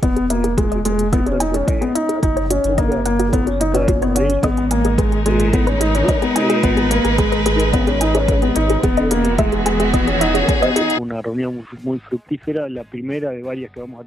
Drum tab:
HH |xxxxxxxxxxxxxxxx|xxxxxxxxxxxxxxxx|xxxxxxxxxxxxxxxx|xxxxxxxxxxxxxxxx|
BD |o---o---o---o---|o---o---o---o---|o---o---o---o---|o---o---o---o---|

HH |xxxxxxxxxxxxxxxx|
BD |o---o---o---o---|